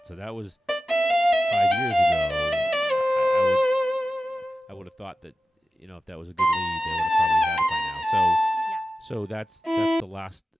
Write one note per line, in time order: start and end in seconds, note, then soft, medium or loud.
0.69 0.78 D5 medium
0.90 1.12 E5 loud
1.10 1.34 F5 loud
1.33 1.54 E5 loud
1.53 1.73 F5 loud
1.71 1.90 G5 loud
1.93 2.14 F5 medium
2.12 2.30 E5 loud
2.33 2.54 D5 medium
2.53 2.74 E5 medium
2.73 2.93 D5 loud
2.91 4.40 C5 medium
6.39 6.54 C6 loud
6.53 7.00 A#5 medium
6.99 7.44 A5 loud
7.43 7.59 G5 loud
7.58 7.71 C6 loud
7.71 7.93 A#5 medium
7.95 8.04 A#5 medium
8.03 8.62 A5 medium
9.66 10.00 E4 medium